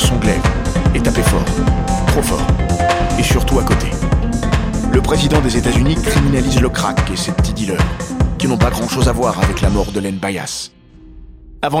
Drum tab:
CC |----------------|----------------|----------------|----------------|
RD |--x---x---x---x-|--x---x---x---x-|----------------|----------------|
HH |x-oxx-oxx-oxx-ox|x-oxx-oxx-oxx-ox|x-oxx-oxx-oxx-ox|x-oxx-oxx-oxx-ox|
CP |----x-------x---|----x------xx---|----x-------x---|----x------xx---|
SD |r-r-r--r-r-r--r-|r-r--r-r-r--r-r-|-r--r-r-r--r-r-r|--r-r----r-r-r--|
BD |o---o---o---o---|o---o---o-------|o---o---o---o---|o---o---o---o---|

CC |----------------|--------------x-|----------------|
RD |----------------|----------------|----------------|
HH |x-oxx-oxx-oxx-ox|x-oxx-oxx-oxx---|----------------|
CP |----x-------x---|----x------xx---|----------------|
SD |r-r-r--r-r-r--r-|r-r--r-r-r--r---|----------------|
BD |o---o---o---o---|o---o---o---o-o-|----------------|